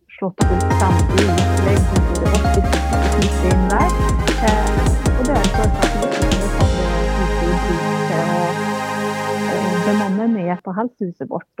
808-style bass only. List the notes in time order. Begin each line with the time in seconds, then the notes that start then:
0.41 F2
0.70 F2
0.90 F2
1.09 F2
1.38 F2
1.67 F2
1.96 C#2
2.25 C#2
2.45 C#2
2.64 C#2
2.93 C#2
3.22 C#2
3.51 G#1
3.80 G#1
3.99 G#1
4.19 G#1
4.47 G#1
4.77 G#1
5.06 D#1
5.35 D#1
5.54 D#1
5.73 D#1
6.22 D#1
6.32 D#1
6.60 G#1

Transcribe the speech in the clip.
slått fullstendig ut legekontoret vårt hvis vi skulle få smitte inn der. Eh, og Det har ført til at vi ikke kunne ta det huset i bruk til å bemanne ned på helsehuset vårt.